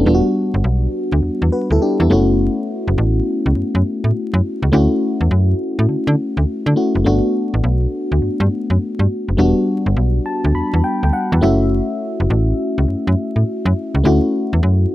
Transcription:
Already playing: A3
0.05 E1 G3 B3 D4 F4
0.14 F#4
0.54 G1
0.64 B1
1.12 D2
1.23 E2
1.42 E2
1.52 F#4 B4
1.70 D2 E4 A4
1.82 D4 G4
2.00 E2 B3 E4
2.10 F#1 A3 C#4 E4 F#4
2.88 F#1
2.98 A1
3.46 C#2
3.56 F#2
3.75 F#2
4.04 A2
4.34 F#2
4.62 C#2
4.72 D2 A3 C#4 E4 F#4
5.21 E2
5.31 F#2
5.79 A2
5.89 D3
6.07 D3
6.37 D2
6.66 D3
6.76 A3 C#4 E4 F#4
6.95 F#1
7.04 G1 A3 B3 D4 F#4
7.54 A1
7.64 B1
8.12 D2
8.22 G2
8.40 G2
8.70 F#2
8.99 G2
9.28 F#1
9.37 E1 G3 B3 D4 F#4
9.86 G1
9.96 B1
10.26 A5
10.44 D2
10.55 E2 B5
10.73 E2
10.84 G5
11.03 D2 G5
11.13 F#5
11.32 E2
11.41 F#1 A3 C#4 E4 F#4 E5
12.20 F#1
12.30 A1
12.78 C#2
12.88 F#2
13.07 F#2
13.36 A2
13.65 F#2
13.95 C#2
14.04 D2 A3 C#4 E4 F#4
14.53 E2
14.63 F#2

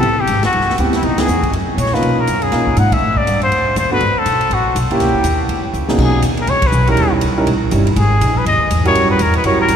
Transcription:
Already playing: A4
0.03 A1, ride
0.21 G4
0.27 G#1, hi-hat pedal, ride
0.43 F#4, snare, ride
0.53 G1, ride
0.61 snare
0.70 snare
0.78 D2 B3 C4 E4 G4, hi-hat pedal, ride
0.93 E4, snare, ride
1.03 C#2 D#4, ride
1.18 B3 D#4 E4 G#4, snare, ride
1.28 E2, hi-hat pedal
1.43 kick, ride
1.52 F#2, ride
1.77 A#2 C#5, hi-hat pedal, ride
1.86 snare
1.93 A#3 C#4 D#4 F4 B4, snare
2.02 B2, ride
2.20 A#4
2.27 F#2, hi-hat pedal, ride
2.42 G#4, ride
2.52 A#2 A#3 C#4 D#4 F4, snare, ride
2.67 kick
2.77 G#2 F#5, hi-hat pedal, ride
2.92 E5, kick, ride
3.01 A2
3.16 D5, kick
3.27 G2, hi-hat pedal, ride
3.42 C5, ride
3.51 D2, ride
3.76 D#2 C5, hi-hat pedal, ride
3.91 A3 B3 D4 F#4 B4
4.00 G1, ride
4.15 A4, muted upright bass stroke
4.25 B1, hi-hat pedal, ride
4.41 ride
4.50 A1 F#4, ride
4.75 B1, hi-hat pedal, ride
4.91 A#3 C#4 E4 G4, muted upright bass stroke, ride
5.00 C#2, snare, ride
5.15 kick
5.23 D#2, hi-hat pedal, ride
5.48 E2, ride
5.64 muted upright bass stroke
5.73 C#2, hi-hat pedal
5.89 B2 A#3 C#4 D#4 G#4, snare
5.98 B1 G#4, kick, crash
6.22 D#2, hi-hat pedal, ride
6.37 A#4, ride
6.47 C#2 C#5, ride
6.62 kick, ride
6.67 B4
6.72 B1, hi-hat pedal
6.87 G3 C#4 D#4 E4 A#4, ride
6.97 D#2, ride
7.21 C#2, hi-hat pedal, ride
7.38 G3 C#4 D#4 E4 A#4
7.47 A#1, ride
7.71 G1 G3 C#4 D#4 E4 C#5, hi-hat pedal, ride
7.87 ride
7.96 G#1 G#4, ride
8.21 A#1, hi-hat pedal, ride
8.38 B4
8.46 D#2 D#5, ride
8.71 E2, hi-hat pedal, ride
8.85 G3 C#4 E4 F#4 A#4 C#5, ride
8.95 F#2, ride
9.11 B4
9.19 E2 A#4, hi-hat pedal, ride
9.34 B4, ride
9.44 F#2 G3 C#4 E4 F#4 A#4 C#5, ride
9.61 A#4
9.68 G2, hi-hat pedal, ride

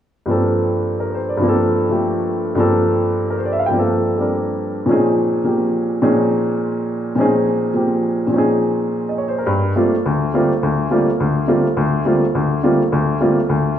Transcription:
0.26 G2 F3 A#3 C4
0.31 A4
1.00 A#4
1.15 C5
1.29 D5
1.37 G2 F3
1.42 A#3 C4
1.49 A4
1.89 F3 A3 G4
2.55 G2 F3 A#3 C4
2.60 A4
3.30 A#4
3.38 C5
3.45 D5
3.52 E5
3.59 F5
3.66 G2 G5
3.71 F3 A#3
3.76 C4 A4
4.18 G3 C4 D4 A#4
4.86 A#2 F3 C4 C#4
4.90 D#4 G#4
5.44 F3 A#3 C4 G4
6.02 A#2 F3 C4 C#4 D#4 G#4
7.15 A#2 F3 C4 C#4
7.20 D#4 G#4
7.74 F3 A#3 C4 G4
8.27 A#2 F3
8.32 C4 C#4
8.36 D#4 G#4
9.09 D#5
9.18 C#5
9.28 C5
9.38 A#4
9.46 G2
9.76 G3 A3 A#3 C4 F4
10.06 D2
10.34 G3 A3 A#3 C4 F4
10.63 D2
10.91 G3 A3 A#3 C4 F4
11.20 D2
11.48 G3 A3 A#3 C4 F4
11.77 D2
12.05 G3 A3 A#3 C4 F4
12.35 D2
12.63 G3 A3 A#3 C4 F4
12.92 D2
13.20 G3 A3 A#3 C4 F4
13.49 D2

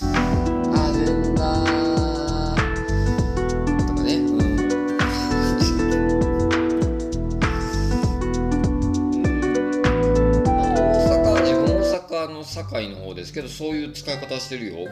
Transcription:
Already playing: E3 G3 A3 B3 D4 F#4 D5 E5 G5
0.03 E1, shaker
0.15 B3, clap, shaker
0.33 kick, mid tom, shaker
0.46 E4, shaker
0.64 shaker
0.76 E1 E4, kick, open hi-hat, shaker
0.94 A4, open hi-hat, shaker
1.06 B4, shaker
1.24 open hi-hat, shaker
1.36 E4, kick, open hi-hat, shaker
1.55 mid tom, open hi-hat, shaker
1.67 clap, shaker
1.85 shaker
1.97 kick, open hi-hat, shaker
2.15 open hi-hat, shaker
2.27 E1, shaker
2.46 shaker
2.58 A4, kick, clap, open hi-hat, shaker
2.76 open hi-hat, shaker
2.88 G1, shaker
3.06 B3, open hi-hat, shaker
3.18 E1, kick, open hi-hat, shaker
3.37 F#4, open hi-hat, shaker
3.49 shaker
3.67 D4, open hi-hat, shaker
3.79 kick, open hi-hat, shaker
3.97 open hi-hat, shaker
4.09 shaker
4.27 shaker
4.39 F#1 D5, kick, open hi-hat, shaker
4.58 F#4, open hi-hat, shaker
4.70 B4, shaker
4.88 shaker
5.00 B3, kick, clap, open hi-hat, shaker
5.18 open hi-hat, shaker
5.30 E1 A4, shaker
5.49 open hi-hat, shaker
5.61 E1 E4, kick, open hi-hat, shaker
5.79 A4, open hi-hat, shaker
5.91 B4, shaker
6.09 open hi-hat, shaker
6.21 E4, kick, open hi-hat, shaker
6.40 mid tom, open hi-hat, shaker
6.52 clap, shaker
6.70 shaker
6.82 kick, open hi-hat, shaker
7.00 open hi-hat, shaker
7.12 E1, shaker
7.30 shaker
7.43 A4, kick, clap, open hi-hat, shaker
7.61 open hi-hat, shaker
7.73 G1, shaker
7.91 B3, open hi-hat, shaker
8.03 E1, kick, open hi-hat, shaker
8.21 F#4, open hi-hat, shaker
8.34 shaker
8.51 D4, open hi-hat, shaker
8.64 kick, open hi-hat, shaker
8.82 mid tom, open hi-hat, shaker
8.94 shaker
9.12 shaker
9.24 D5, kick, open hi-hat, shaker
9.42 F#4, open hi-hat, shaker
9.55 B4, shaker
9.73 open hi-hat, shaker
9.85 A1 B3, kick, clap, open hi-hat, shaker
10.03 open hi-hat, shaker
10.15 A4, shaker
10.33 open hi-hat, shaker
10.45 E1 E4 G5, kick, open hi-hat, shaker
10.63 A4, open hi-hat, shaker
10.75 B4 E5, shaker
10.94 open hi-hat, shaker
11.06 E4, kick, open hi-hat, shaker
11.24 mid tom, open hi-hat, shaker
11.37 C5, clap, shaker
11.55 shaker
11.67 D5, kick, open hi-hat, shaker
11.84 open hi-hat, shaker

